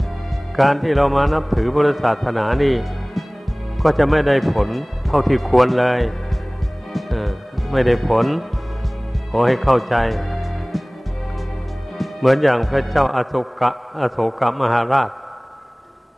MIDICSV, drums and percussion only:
0, 0, Header, 1, 2, 480
1, 0, Start_track
1, 0, Tempo, 631579
1, 1, Time_signature, 4, 2, 24, 8
1, 9935, End_track
2, 0, Start_track
2, 0, Title_t, "Drums"
2, 0, Note_on_c, 9, 36, 118
2, 2, Note_on_c, 9, 42, 84
2, 76, Note_off_c, 9, 36, 0
2, 78, Note_off_c, 9, 42, 0
2, 243, Note_on_c, 9, 36, 85
2, 250, Note_on_c, 9, 42, 67
2, 319, Note_off_c, 9, 36, 0
2, 326, Note_off_c, 9, 42, 0
2, 482, Note_on_c, 9, 42, 78
2, 483, Note_on_c, 9, 40, 99
2, 490, Note_on_c, 9, 38, 117
2, 558, Note_off_c, 9, 42, 0
2, 559, Note_off_c, 9, 40, 0
2, 566, Note_off_c, 9, 38, 0
2, 724, Note_on_c, 9, 36, 91
2, 724, Note_on_c, 9, 42, 72
2, 800, Note_off_c, 9, 36, 0
2, 800, Note_off_c, 9, 42, 0
2, 962, Note_on_c, 9, 36, 101
2, 966, Note_on_c, 9, 42, 99
2, 1038, Note_off_c, 9, 36, 0
2, 1042, Note_off_c, 9, 42, 0
2, 1192, Note_on_c, 9, 36, 97
2, 1197, Note_on_c, 9, 42, 75
2, 1268, Note_off_c, 9, 36, 0
2, 1273, Note_off_c, 9, 42, 0
2, 1920, Note_on_c, 9, 36, 119
2, 1922, Note_on_c, 9, 42, 89
2, 1996, Note_off_c, 9, 36, 0
2, 1998, Note_off_c, 9, 42, 0
2, 2170, Note_on_c, 9, 42, 68
2, 2246, Note_off_c, 9, 42, 0
2, 2402, Note_on_c, 9, 42, 81
2, 2403, Note_on_c, 9, 40, 106
2, 2410, Note_on_c, 9, 38, 126
2, 2478, Note_off_c, 9, 42, 0
2, 2479, Note_off_c, 9, 40, 0
2, 2486, Note_off_c, 9, 38, 0
2, 2644, Note_on_c, 9, 36, 93
2, 2644, Note_on_c, 9, 42, 77
2, 2720, Note_off_c, 9, 36, 0
2, 2720, Note_off_c, 9, 42, 0
2, 2882, Note_on_c, 9, 36, 107
2, 2887, Note_on_c, 9, 42, 101
2, 2958, Note_off_c, 9, 36, 0
2, 2963, Note_off_c, 9, 42, 0
2, 3113, Note_on_c, 9, 36, 99
2, 3118, Note_on_c, 9, 42, 82
2, 3189, Note_off_c, 9, 36, 0
2, 3194, Note_off_c, 9, 42, 0
2, 3360, Note_on_c, 9, 42, 90
2, 3363, Note_on_c, 9, 40, 104
2, 3369, Note_on_c, 9, 38, 125
2, 3436, Note_off_c, 9, 42, 0
2, 3439, Note_off_c, 9, 40, 0
2, 3445, Note_off_c, 9, 38, 0
2, 3485, Note_on_c, 9, 36, 102
2, 3561, Note_off_c, 9, 36, 0
2, 3600, Note_on_c, 9, 42, 83
2, 3676, Note_off_c, 9, 42, 0
2, 3840, Note_on_c, 9, 36, 127
2, 3842, Note_on_c, 9, 42, 90
2, 3916, Note_off_c, 9, 36, 0
2, 3918, Note_off_c, 9, 42, 0
2, 4091, Note_on_c, 9, 42, 68
2, 4167, Note_off_c, 9, 42, 0
2, 4323, Note_on_c, 9, 42, 85
2, 4324, Note_on_c, 9, 40, 100
2, 4331, Note_on_c, 9, 38, 123
2, 4399, Note_off_c, 9, 42, 0
2, 4400, Note_off_c, 9, 40, 0
2, 4407, Note_off_c, 9, 38, 0
2, 4565, Note_on_c, 9, 36, 91
2, 4565, Note_on_c, 9, 42, 76
2, 4641, Note_off_c, 9, 36, 0
2, 4641, Note_off_c, 9, 42, 0
2, 4802, Note_on_c, 9, 36, 107
2, 4808, Note_on_c, 9, 42, 104
2, 4814, Note_on_c, 9, 38, 38
2, 4878, Note_off_c, 9, 36, 0
2, 4884, Note_off_c, 9, 42, 0
2, 4890, Note_off_c, 9, 38, 0
2, 5033, Note_on_c, 9, 36, 99
2, 5039, Note_on_c, 9, 42, 80
2, 5109, Note_off_c, 9, 36, 0
2, 5115, Note_off_c, 9, 42, 0
2, 5280, Note_on_c, 9, 42, 92
2, 5283, Note_on_c, 9, 40, 106
2, 5290, Note_on_c, 9, 38, 124
2, 5356, Note_off_c, 9, 42, 0
2, 5359, Note_off_c, 9, 40, 0
2, 5366, Note_off_c, 9, 38, 0
2, 5405, Note_on_c, 9, 36, 105
2, 5481, Note_off_c, 9, 36, 0
2, 5521, Note_on_c, 9, 36, 99
2, 5521, Note_on_c, 9, 42, 80
2, 5597, Note_off_c, 9, 36, 0
2, 5597, Note_off_c, 9, 42, 0
2, 5760, Note_on_c, 9, 36, 126
2, 5762, Note_on_c, 9, 42, 91
2, 5836, Note_off_c, 9, 36, 0
2, 5838, Note_off_c, 9, 42, 0
2, 6012, Note_on_c, 9, 42, 67
2, 6088, Note_off_c, 9, 42, 0
2, 6245, Note_on_c, 9, 42, 82
2, 6246, Note_on_c, 9, 40, 100
2, 6252, Note_on_c, 9, 38, 121
2, 6321, Note_off_c, 9, 42, 0
2, 6322, Note_off_c, 9, 40, 0
2, 6328, Note_off_c, 9, 38, 0
2, 6485, Note_on_c, 9, 36, 93
2, 6485, Note_on_c, 9, 46, 55
2, 6561, Note_off_c, 9, 36, 0
2, 6561, Note_off_c, 9, 46, 0
2, 6722, Note_on_c, 9, 36, 104
2, 6727, Note_on_c, 9, 42, 98
2, 6798, Note_off_c, 9, 36, 0
2, 6803, Note_off_c, 9, 42, 0
2, 6953, Note_on_c, 9, 36, 101
2, 6958, Note_on_c, 9, 42, 80
2, 7029, Note_off_c, 9, 36, 0
2, 7034, Note_off_c, 9, 42, 0
2, 7200, Note_on_c, 9, 42, 90
2, 7203, Note_on_c, 9, 40, 102
2, 7209, Note_on_c, 9, 38, 127
2, 7276, Note_off_c, 9, 42, 0
2, 7279, Note_off_c, 9, 40, 0
2, 7285, Note_off_c, 9, 38, 0
2, 7325, Note_on_c, 9, 36, 103
2, 7401, Note_off_c, 9, 36, 0
2, 7440, Note_on_c, 9, 42, 85
2, 7516, Note_off_c, 9, 42, 0
2, 7683, Note_on_c, 9, 42, 93
2, 7759, Note_off_c, 9, 42, 0
2, 7931, Note_on_c, 9, 42, 67
2, 8007, Note_off_c, 9, 42, 0
2, 8163, Note_on_c, 9, 42, 84
2, 8164, Note_on_c, 9, 40, 99
2, 8170, Note_on_c, 9, 38, 126
2, 8239, Note_off_c, 9, 42, 0
2, 8240, Note_off_c, 9, 40, 0
2, 8246, Note_off_c, 9, 38, 0
2, 8404, Note_on_c, 9, 42, 74
2, 8480, Note_off_c, 9, 42, 0
2, 8647, Note_on_c, 9, 42, 100
2, 8653, Note_on_c, 9, 38, 36
2, 8723, Note_off_c, 9, 42, 0
2, 8729, Note_off_c, 9, 38, 0
2, 8878, Note_on_c, 9, 42, 81
2, 8954, Note_off_c, 9, 42, 0
2, 9119, Note_on_c, 9, 42, 88
2, 9122, Note_on_c, 9, 40, 105
2, 9128, Note_on_c, 9, 38, 124
2, 9195, Note_off_c, 9, 42, 0
2, 9198, Note_off_c, 9, 40, 0
2, 9204, Note_off_c, 9, 38, 0
2, 9360, Note_on_c, 9, 42, 81
2, 9436, Note_off_c, 9, 42, 0
2, 9600, Note_on_c, 9, 36, 127
2, 9602, Note_on_c, 9, 42, 91
2, 9676, Note_off_c, 9, 36, 0
2, 9678, Note_off_c, 9, 42, 0
2, 9851, Note_on_c, 9, 42, 66
2, 9927, Note_off_c, 9, 42, 0
2, 9935, End_track
0, 0, End_of_file